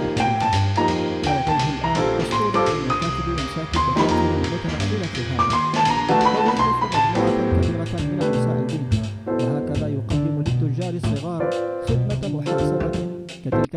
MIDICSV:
0, 0, Header, 1, 5, 480
1, 0, Start_track
1, 0, Tempo, 354400
1, 1191, Time_signature, 3, 2, 24, 8
1, 18488, End_track
2, 0, Start_track
2, 0, Title_t, "Upright piano"
2, 0, Program_c, 0, 0
2, 0, Note_on_c, 0, 53, 66
2, 0, Note_on_c, 0, 58, 67
2, 0, Note_on_c, 0, 63, 68
2, 0, Note_on_c, 0, 67, 74
2, 197, Note_off_c, 0, 58, 0
2, 198, Note_off_c, 0, 53, 0
2, 199, Note_off_c, 0, 67, 0
2, 201, Note_off_c, 0, 63, 0
2, 270, Note_on_c, 0, 79, 97
2, 557, Note_off_c, 0, 79, 0
2, 562, Note_on_c, 0, 81, 93
2, 1001, Note_off_c, 0, 81, 0
2, 1045, Note_on_c, 0, 58, 55
2, 1048, Note_on_c, 0, 82, 113
2, 1050, Note_on_c, 0, 63, 64
2, 1052, Note_on_c, 0, 53, 73
2, 1052, Note_on_c, 0, 67, 70
2, 1198, Note_off_c, 0, 82, 0
2, 1649, Note_off_c, 0, 58, 0
2, 1651, Note_off_c, 0, 63, 0
2, 1652, Note_off_c, 0, 53, 0
2, 1652, Note_off_c, 0, 67, 0
2, 1715, Note_on_c, 0, 79, 86
2, 2000, Note_off_c, 0, 79, 0
2, 2007, Note_on_c, 0, 81, 93
2, 2445, Note_off_c, 0, 81, 0
2, 2488, Note_on_c, 0, 82, 101
2, 2639, Note_off_c, 0, 82, 0
2, 2650, Note_on_c, 0, 55, 67
2, 2653, Note_on_c, 0, 60, 62
2, 2653, Note_on_c, 0, 65, 61
2, 2655, Note_on_c, 0, 69, 75
2, 2926, Note_off_c, 0, 55, 0
2, 2928, Note_off_c, 0, 60, 0
2, 2928, Note_off_c, 0, 65, 0
2, 2929, Note_off_c, 0, 69, 0
2, 3147, Note_on_c, 0, 84, 101
2, 3435, Note_on_c, 0, 55, 76
2, 3438, Note_off_c, 0, 84, 0
2, 3440, Note_on_c, 0, 60, 74
2, 3441, Note_on_c, 0, 65, 67
2, 3448, Note_on_c, 0, 69, 87
2, 3458, Note_on_c, 0, 86, 94
2, 3581, Note_off_c, 0, 55, 0
2, 3584, Note_off_c, 0, 60, 0
2, 3585, Note_off_c, 0, 65, 0
2, 3588, Note_off_c, 0, 69, 0
2, 3892, Note_off_c, 0, 86, 0
2, 3929, Note_on_c, 0, 87, 92
2, 4023, Note_off_c, 0, 87, 0
2, 5095, Note_on_c, 0, 84, 101
2, 5348, Note_on_c, 0, 53, 74
2, 5359, Note_on_c, 0, 58, 70
2, 5360, Note_on_c, 0, 67, 83
2, 5362, Note_on_c, 0, 63, 67
2, 5373, Note_off_c, 0, 84, 0
2, 5404, Note_on_c, 0, 83, 96
2, 5540, Note_off_c, 0, 83, 0
2, 5570, Note_on_c, 0, 82, 96
2, 5964, Note_off_c, 0, 53, 0
2, 5969, Note_off_c, 0, 58, 0
2, 5970, Note_off_c, 0, 67, 0
2, 5971, Note_off_c, 0, 63, 0
2, 6287, Note_off_c, 0, 82, 0
2, 7298, Note_on_c, 0, 86, 107
2, 7447, Note_off_c, 0, 86, 0
2, 7492, Note_on_c, 0, 84, 108
2, 7773, Note_off_c, 0, 84, 0
2, 7805, Note_on_c, 0, 81, 104
2, 7942, Note_off_c, 0, 81, 0
2, 7992, Note_on_c, 0, 82, 111
2, 8242, Note_on_c, 0, 62, 72
2, 8243, Note_on_c, 0, 52, 82
2, 8243, Note_on_c, 0, 57, 77
2, 8247, Note_on_c, 0, 66, 92
2, 8264, Note_off_c, 0, 82, 0
2, 8276, Note_on_c, 0, 81, 99
2, 8417, Note_off_c, 0, 81, 0
2, 8470, Note_on_c, 0, 83, 127
2, 8592, Note_off_c, 0, 83, 0
2, 8631, Note_on_c, 0, 81, 105
2, 8753, Note_off_c, 0, 81, 0
2, 8778, Note_on_c, 0, 83, 95
2, 8852, Note_off_c, 0, 52, 0
2, 8852, Note_off_c, 0, 57, 0
2, 8852, Note_off_c, 0, 62, 0
2, 8854, Note_off_c, 0, 66, 0
2, 8906, Note_off_c, 0, 83, 0
2, 8930, Note_on_c, 0, 84, 119
2, 9213, Note_off_c, 0, 84, 0
2, 9229, Note_on_c, 0, 83, 100
2, 9374, Note_off_c, 0, 83, 0
2, 9400, Note_on_c, 0, 81, 115
2, 9578, Note_off_c, 0, 81, 0
2, 9683, Note_on_c, 0, 45, 72
2, 9684, Note_on_c, 0, 60, 66
2, 9686, Note_on_c, 0, 59, 66
2, 9687, Note_on_c, 0, 64, 57
2, 9694, Note_on_c, 0, 67, 84
2, 10293, Note_off_c, 0, 45, 0
2, 10293, Note_off_c, 0, 60, 0
2, 10294, Note_off_c, 0, 59, 0
2, 10294, Note_off_c, 0, 64, 0
2, 10298, Note_off_c, 0, 67, 0
2, 11109, Note_on_c, 0, 57, 65
2, 11112, Note_on_c, 0, 67, 56
2, 11112, Note_on_c, 0, 71, 74
2, 11116, Note_on_c, 0, 62, 58
2, 11725, Note_off_c, 0, 57, 0
2, 11726, Note_off_c, 0, 67, 0
2, 11727, Note_off_c, 0, 71, 0
2, 11729, Note_off_c, 0, 62, 0
2, 12543, Note_on_c, 0, 47, 59
2, 12552, Note_on_c, 0, 64, 53
2, 12560, Note_on_c, 0, 69, 50
2, 12561, Note_on_c, 0, 72, 63
2, 13161, Note_off_c, 0, 47, 0
2, 13165, Note_off_c, 0, 64, 0
2, 13169, Note_off_c, 0, 69, 0
2, 13170, Note_off_c, 0, 72, 0
2, 15437, Note_on_c, 0, 65, 60
2, 15438, Note_on_c, 0, 60, 65
2, 15442, Note_on_c, 0, 74, 66
2, 15443, Note_on_c, 0, 71, 54
2, 16044, Note_off_c, 0, 65, 0
2, 16045, Note_off_c, 0, 60, 0
2, 16047, Note_off_c, 0, 74, 0
2, 16048, Note_off_c, 0, 71, 0
2, 16873, Note_on_c, 0, 60, 61
2, 16878, Note_on_c, 0, 55, 58
2, 16887, Note_on_c, 0, 69, 64
2, 16888, Note_on_c, 0, 65, 64
2, 17480, Note_off_c, 0, 60, 0
2, 17483, Note_off_c, 0, 55, 0
2, 17487, Note_off_c, 0, 69, 0
2, 17488, Note_off_c, 0, 65, 0
2, 18314, Note_on_c, 0, 47, 70
2, 18314, Note_on_c, 0, 72, 81
2, 18318, Note_on_c, 0, 64, 74
2, 18322, Note_on_c, 0, 69, 67
2, 18488, Note_off_c, 0, 47, 0
2, 18488, Note_off_c, 0, 64, 0
2, 18488, Note_off_c, 0, 69, 0
2, 18488, Note_off_c, 0, 72, 0
2, 18488, End_track
3, 0, Start_track
3, 0, Title_t, "Upright bass"
3, 0, Program_c, 1, 32
3, 210, Note_on_c, 1, 45, 97
3, 686, Note_off_c, 1, 45, 0
3, 698, Note_on_c, 1, 43, 85
3, 1170, Note_off_c, 1, 43, 0
3, 1180, Note_on_c, 1, 41, 88
3, 1648, Note_off_c, 1, 41, 0
3, 1656, Note_on_c, 1, 39, 86
3, 2124, Note_off_c, 1, 39, 0
3, 2132, Note_on_c, 1, 36, 90
3, 2609, Note_off_c, 1, 36, 0
3, 2635, Note_on_c, 1, 34, 97
3, 3101, Note_off_c, 1, 34, 0
3, 3109, Note_on_c, 1, 33, 81
3, 3573, Note_off_c, 1, 33, 0
3, 3581, Note_on_c, 1, 34, 92
3, 4055, Note_off_c, 1, 34, 0
3, 4068, Note_on_c, 1, 36, 92
3, 4535, Note_off_c, 1, 36, 0
3, 4543, Note_on_c, 1, 38, 87
3, 5016, Note_off_c, 1, 38, 0
3, 5027, Note_on_c, 1, 39, 92
3, 5499, Note_off_c, 1, 39, 0
3, 5505, Note_on_c, 1, 41, 92
3, 5978, Note_off_c, 1, 41, 0
3, 5984, Note_on_c, 1, 45, 97
3, 6144, Note_on_c, 1, 41, 56
3, 6164, Note_off_c, 1, 45, 0
3, 6308, Note_off_c, 1, 41, 0
3, 6316, Note_on_c, 1, 39, 63
3, 6459, Note_off_c, 1, 39, 0
3, 6467, Note_on_c, 1, 43, 101
3, 6766, Note_off_c, 1, 43, 0
3, 6946, Note_on_c, 1, 41, 100
3, 7415, Note_off_c, 1, 41, 0
3, 7423, Note_on_c, 1, 39, 89
3, 7893, Note_off_c, 1, 39, 0
3, 7901, Note_on_c, 1, 34, 94
3, 8377, Note_off_c, 1, 34, 0
3, 8382, Note_on_c, 1, 38, 87
3, 8858, Note_off_c, 1, 38, 0
3, 8876, Note_on_c, 1, 35, 94
3, 9344, Note_off_c, 1, 35, 0
3, 9356, Note_on_c, 1, 33, 86
3, 9825, Note_off_c, 1, 33, 0
3, 10162, Note_on_c, 1, 41, 83
3, 10320, Note_off_c, 1, 41, 0
3, 10353, Note_on_c, 1, 45, 78
3, 10785, Note_off_c, 1, 45, 0
3, 10817, Note_on_c, 1, 50, 85
3, 11256, Note_off_c, 1, 50, 0
3, 11295, Note_on_c, 1, 47, 82
3, 12029, Note_off_c, 1, 47, 0
3, 12064, Note_on_c, 1, 45, 85
3, 12230, Note_off_c, 1, 45, 0
3, 13022, Note_on_c, 1, 41, 49
3, 13189, Note_off_c, 1, 41, 0
3, 13207, Note_on_c, 1, 45, 80
3, 13650, Note_off_c, 1, 45, 0
3, 13682, Note_on_c, 1, 50, 83
3, 14127, Note_off_c, 1, 50, 0
3, 14166, Note_on_c, 1, 47, 87
3, 14902, Note_off_c, 1, 47, 0
3, 14944, Note_on_c, 1, 45, 101
3, 15045, Note_off_c, 1, 45, 0
3, 16089, Note_on_c, 1, 47, 83
3, 16384, Note_off_c, 1, 47, 0
3, 16392, Note_on_c, 1, 48, 79
3, 16581, Note_off_c, 1, 48, 0
3, 16581, Note_on_c, 1, 50, 78
3, 16872, Note_off_c, 1, 50, 0
3, 17054, Note_on_c, 1, 50, 83
3, 17332, Note_off_c, 1, 50, 0
3, 17340, Note_on_c, 1, 52, 106
3, 17503, Note_off_c, 1, 52, 0
3, 17523, Note_on_c, 1, 53, 88
3, 17708, Note_off_c, 1, 53, 0
3, 18308, Note_on_c, 1, 45, 79
3, 18485, Note_off_c, 1, 45, 0
3, 18488, End_track
4, 0, Start_track
4, 0, Title_t, "Muted upright bass strokes"
4, 52, Note_on_c, 9, 29, 40
4, 187, Note_off_c, 9, 29, 0
4, 18488, End_track
5, 0, Start_track
5, 0, Title_t, "Drums"
5, 59, Note_on_c, 9, 36, 47
5, 194, Note_off_c, 9, 36, 0
5, 225, Note_on_c, 9, 44, 70
5, 225, Note_on_c, 9, 51, 70
5, 360, Note_off_c, 9, 44, 0
5, 360, Note_off_c, 9, 51, 0
5, 545, Note_on_c, 9, 51, 55
5, 680, Note_off_c, 9, 51, 0
5, 711, Note_on_c, 9, 44, 70
5, 711, Note_on_c, 9, 51, 71
5, 846, Note_off_c, 9, 44, 0
5, 846, Note_off_c, 9, 51, 0
5, 1022, Note_on_c, 9, 51, 52
5, 1158, Note_off_c, 9, 51, 0
5, 1191, Note_on_c, 9, 51, 68
5, 1326, Note_off_c, 9, 51, 0
5, 1670, Note_on_c, 9, 44, 52
5, 1670, Note_on_c, 9, 51, 73
5, 1806, Note_off_c, 9, 44, 0
5, 1806, Note_off_c, 9, 51, 0
5, 1987, Note_on_c, 9, 51, 51
5, 1989, Note_on_c, 9, 36, 73
5, 2122, Note_off_c, 9, 51, 0
5, 2124, Note_off_c, 9, 36, 0
5, 2157, Note_on_c, 9, 44, 57
5, 2157, Note_on_c, 9, 51, 84
5, 2292, Note_off_c, 9, 44, 0
5, 2292, Note_off_c, 9, 51, 0
5, 2638, Note_on_c, 9, 51, 68
5, 2774, Note_off_c, 9, 51, 0
5, 2956, Note_on_c, 9, 38, 48
5, 3091, Note_off_c, 9, 38, 0
5, 3127, Note_on_c, 9, 44, 61
5, 3127, Note_on_c, 9, 51, 70
5, 3262, Note_off_c, 9, 44, 0
5, 3262, Note_off_c, 9, 51, 0
5, 3440, Note_on_c, 9, 51, 56
5, 3575, Note_off_c, 9, 51, 0
5, 3605, Note_on_c, 9, 44, 56
5, 3605, Note_on_c, 9, 51, 76
5, 3740, Note_off_c, 9, 44, 0
5, 3740, Note_off_c, 9, 51, 0
5, 3922, Note_on_c, 9, 51, 49
5, 4057, Note_off_c, 9, 51, 0
5, 4089, Note_on_c, 9, 51, 69
5, 4225, Note_off_c, 9, 51, 0
5, 4572, Note_on_c, 9, 44, 56
5, 4572, Note_on_c, 9, 51, 70
5, 4708, Note_off_c, 9, 44, 0
5, 4708, Note_off_c, 9, 51, 0
5, 5055, Note_on_c, 9, 44, 69
5, 5055, Note_on_c, 9, 51, 71
5, 5191, Note_off_c, 9, 44, 0
5, 5191, Note_off_c, 9, 51, 0
5, 5370, Note_on_c, 9, 38, 69
5, 5373, Note_on_c, 9, 51, 54
5, 5505, Note_off_c, 9, 38, 0
5, 5508, Note_off_c, 9, 51, 0
5, 5532, Note_on_c, 9, 51, 75
5, 5667, Note_off_c, 9, 51, 0
5, 6013, Note_on_c, 9, 51, 70
5, 6148, Note_off_c, 9, 51, 0
5, 6331, Note_on_c, 9, 38, 44
5, 6466, Note_off_c, 9, 38, 0
5, 6498, Note_on_c, 9, 44, 59
5, 6498, Note_on_c, 9, 51, 74
5, 6633, Note_off_c, 9, 44, 0
5, 6633, Note_off_c, 9, 51, 0
5, 6816, Note_on_c, 9, 51, 55
5, 6951, Note_off_c, 9, 51, 0
5, 6970, Note_on_c, 9, 51, 69
5, 7105, Note_off_c, 9, 51, 0
5, 7287, Note_on_c, 9, 38, 39
5, 7422, Note_off_c, 9, 38, 0
5, 7449, Note_on_c, 9, 44, 58
5, 7449, Note_on_c, 9, 51, 75
5, 7585, Note_off_c, 9, 44, 0
5, 7585, Note_off_c, 9, 51, 0
5, 7765, Note_on_c, 9, 38, 55
5, 7768, Note_on_c, 9, 51, 61
5, 7901, Note_off_c, 9, 38, 0
5, 7903, Note_off_c, 9, 51, 0
5, 7925, Note_on_c, 9, 44, 66
5, 7925, Note_on_c, 9, 51, 83
5, 8060, Note_off_c, 9, 44, 0
5, 8060, Note_off_c, 9, 51, 0
5, 8239, Note_on_c, 9, 51, 53
5, 8375, Note_off_c, 9, 51, 0
5, 8406, Note_on_c, 9, 51, 72
5, 8541, Note_off_c, 9, 51, 0
5, 8566, Note_on_c, 9, 38, 32
5, 8701, Note_off_c, 9, 38, 0
5, 8727, Note_on_c, 9, 38, 45
5, 8863, Note_off_c, 9, 38, 0
5, 8891, Note_on_c, 9, 51, 66
5, 9026, Note_off_c, 9, 51, 0
5, 9369, Note_on_c, 9, 44, 54
5, 9369, Note_on_c, 9, 51, 87
5, 9505, Note_off_c, 9, 44, 0
5, 9505, Note_off_c, 9, 51, 0
5, 9684, Note_on_c, 9, 51, 57
5, 9820, Note_off_c, 9, 51, 0
5, 9846, Note_on_c, 9, 42, 39
5, 9982, Note_off_c, 9, 42, 0
5, 10326, Note_on_c, 9, 42, 45
5, 10462, Note_off_c, 9, 42, 0
5, 10643, Note_on_c, 9, 42, 45
5, 10779, Note_off_c, 9, 42, 0
5, 10800, Note_on_c, 9, 42, 50
5, 10936, Note_off_c, 9, 42, 0
5, 11116, Note_on_c, 9, 42, 43
5, 11252, Note_off_c, 9, 42, 0
5, 11281, Note_on_c, 9, 42, 41
5, 11417, Note_off_c, 9, 42, 0
5, 11763, Note_on_c, 9, 42, 53
5, 11899, Note_off_c, 9, 42, 0
5, 12075, Note_on_c, 9, 42, 49
5, 12211, Note_off_c, 9, 42, 0
5, 12234, Note_on_c, 9, 42, 40
5, 12369, Note_off_c, 9, 42, 0
5, 12719, Note_on_c, 9, 42, 42
5, 12854, Note_off_c, 9, 42, 0
5, 13197, Note_on_c, 9, 42, 47
5, 13332, Note_off_c, 9, 42, 0
5, 13679, Note_on_c, 9, 42, 56
5, 13814, Note_off_c, 9, 42, 0
5, 14160, Note_on_c, 9, 42, 44
5, 14296, Note_off_c, 9, 42, 0
5, 14644, Note_on_c, 9, 42, 45
5, 14780, Note_off_c, 9, 42, 0
5, 14951, Note_on_c, 9, 42, 46
5, 15086, Note_off_c, 9, 42, 0
5, 15113, Note_on_c, 9, 42, 45
5, 15249, Note_off_c, 9, 42, 0
5, 15594, Note_on_c, 9, 42, 46
5, 15730, Note_off_c, 9, 42, 0
5, 16076, Note_on_c, 9, 42, 50
5, 16212, Note_off_c, 9, 42, 0
5, 16387, Note_on_c, 9, 42, 49
5, 16522, Note_off_c, 9, 42, 0
5, 16557, Note_on_c, 9, 42, 48
5, 16693, Note_off_c, 9, 42, 0
5, 16872, Note_on_c, 9, 42, 45
5, 17008, Note_off_c, 9, 42, 0
5, 17039, Note_on_c, 9, 42, 43
5, 17175, Note_off_c, 9, 42, 0
5, 17513, Note_on_c, 9, 42, 44
5, 17649, Note_off_c, 9, 42, 0
5, 17992, Note_on_c, 9, 42, 47
5, 18127, Note_off_c, 9, 42, 0
5, 18488, End_track
0, 0, End_of_file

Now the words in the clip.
حديثة. ولديه الآن أسطول من مكاتب إمساك الدفاتر المتنقلة هذه ويوظف مجموعة كبيرة من المساعدين وهكذا يقدم للتجار الصغار خدمة محاسبة كتلك